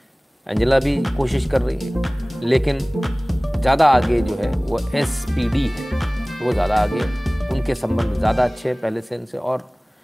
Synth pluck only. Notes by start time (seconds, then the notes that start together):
2.45 A#4
3.44 D5
3.54 D5
3.93 C5
4.28 A#4
4.43 A#4
6.41 A#4
7.40 D5
7.51 D5
8.00 C5